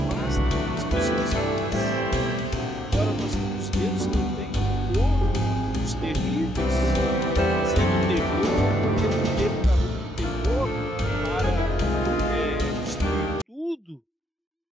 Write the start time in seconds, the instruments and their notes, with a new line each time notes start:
0.10 upright bass C2, trombone section G2 A2 F#3, steel-string acoustic guitar C3 E3 A3 D4, saxophone section E3 A3 D4 F#4, kick, ride
0.37 kick
0.51 upright bass D2, steel-string acoustic guitar C3 E3 A3 D4, kick, hi-hat pedal, ride
0.77 ride
0.91 upright bass E2, steel-string acoustic guitar C3 E3 A3 D4, trombone section E3 G3 B3, grand piano G3 A3 C4 D4 E4, saxophone section A3 E4 G4 B4, kick, ride
1.05 snare
1.18 snare, ride
1.31 upright bass G2, trombone section A2 E3 A3, steel-string acoustic guitar C3 E3 A3 D4, saxophone section G3 D4 E4 A4, kick, hi-hat pedal, ride
1.58 ride
1.71 steel-string acoustic guitar A2 G3 C4 E4, upright bass A2, trombone section E3 G3 C4, saxophone section A3 E4 G4 C5, kick, ride
2.11 steel-string acoustic guitar A2 G3 C4 E4, upright bass B2, kick, hi-hat pedal, ride
2.38 ride
2.51 upright bass A#2, steel-string acoustic guitar D3 A#3 C4 F#4, kick, ride
2.91 upright bass G#2, steel-string acoustic guitar D3 A#3 C4 F#4, grand piano F#3 A#3 C4 D4 F4, kick, hi-hat pedal, ride
3.19 snare, ride
3.32 upright bass G2, steel-string acoustic guitar G3 B3 D4 F#4, kick, ride
3.73 upright bass F#2, steel-string acoustic guitar G3 B3 D4 F#4, kick, hi-hat pedal, ride
4.00 grand piano G3 A3 B3 D4 F#4
4.13 upright bass D2, steel-string acoustic guitar G3 B3 D4 F#4, kick, ride
4.53 upright bass G1, steel-string acoustic guitar G3 B3 D4 F#4, kick, hi-hat pedal, ride
4.94 upright bass F1, steel-string acoustic guitar F3 C4 D#4 G#4, kick, ride
5.21 grand piano F3 G#3 C4 D#4 G4
5.34 upright bass G#1, steel-string acoustic guitar F3 C4 D#4 G#4, kick, hi-hat pedal, ride
5.74 upright bass A#1, steel-string acoustic guitar A#2 G#3 C4 D4, kick, ride
6.02 grand piano F3 A#3 C4 D4 G#4
6.14 upright bass B1, steel-string acoustic guitar A#2 G#3 C4 D4, kick, hi-hat pedal, ride
6.55 upright bass C2, steel-string acoustic guitar C3 G3 B3 E4, trombone section C3 E3 G3, saxophone section E3 B3 C4 G4, kick, ride
6.82 grand piano E3 B3 C4 D4 G4
6.95 upright bass D2, steel-string acoustic guitar C3 G3 B3 E4, kick, hi-hat pedal, ride
7.22 ride
7.35 upright bass E2, steel-string acoustic guitar C3 G3 B3 E4, grand piano E3 B3 C4 D4 A4, trombone section E3 G3 C4, saxophone section G3 B3 E4 C5, kick, ride
7.62 trombone section E3 G3 B3, saxophone section G3 C4 E4 B4
7.76 upright bass F#2, steel-string acoustic guitar C3 G3 B3 E4, trombone section C3 E3 A3, grand piano E3 B3 C4 D4 G4, saxophone section C4 E4 G4 A4, kick, hi-hat pedal, ride
8.02 ride
8.16 upright bass E2, trombone section B2 D3 G3, steel-string acoustic guitar E3 B3 D4 G4, saxophone section E3 B3 D4 G4, kick, ride
8.43 trombone section B2 D3 A3, grand piano E3 G3 B3 D4 F#4, saxophone section G3 D4 E4 A4, muted upright bass stroke, snare, ride
8.56 upright bass G2, steel-string acoustic guitar E3 B3 D4 G4, hi-hat pedal
8.71 mid tom
8.83 trombone section B2 D3 G3, saxophone section E3 B3 D4 G4, grand piano F3 A3 C4 D#4 G4, mid tom
8.96 steel-string acoustic guitar F2 D#3 A3 C4, upright bass F2, trombone section C3 D#3 A3, saxophone section A4, snare
9.00 saxophone section F3 C4 D#4
9.10 snare
9.24 snare
9.37 steel-string acoustic guitar F2 D#3 A3 C4, upright bass A2, snare, hi-hat pedal
9.64 kick, crash
9.76 steel-string acoustic guitar A#2 F3 A3 D4, upright bass A#2, kick
10.17 upright bass A#1, steel-string acoustic guitar A#2 F3 A3 D4, kick, hi-hat pedal, ride
10.22 saxophone section A3 A#3 D4 F4
10.44 grand piano F3 A#3 C4 D4 A4, kick, ride
10.58 upright bass A1, steel-string acoustic guitar A#2 F3 A3 D4, saxophone section A#3 D4 A4, kick
10.62 saxophone section F3
10.99 upright bass G1, steel-string acoustic guitar A#2 F3 A3 D4, saxophone section F3 D4 A4 A#4, kick, hi-hat pedal, ride
11.25 ride
11.39 upright bass F1, steel-string acoustic guitar F2 D#3 G#3 C4, saxophone section F3 C4 D#4 G#4, kick, ride
11.57 saxophone section E4
11.67 saxophone section G#3 C4 D#4 F4
11.79 upright bass C2, steel-string acoustic guitar F2 D#3 G#3 C4, kick, hi-hat pedal, ride
12.05 grand piano D3 G#3 A#3 B3 F4, ride
12.19 upright bass A#1, steel-string acoustic guitar A#2 G#3 B3 D4, kick, ride
12.60 upright bass D2, steel-string acoustic guitar A#2 G#3 B3 D4, kick, hi-hat pedal, ride
12.73 snare
12.86 snare, ride
12.99 upright bass D#2, steel-string acoustic guitar D#3 G3 A#3 D4, saxophone section D#3 A#3 D4 G4, kick, ride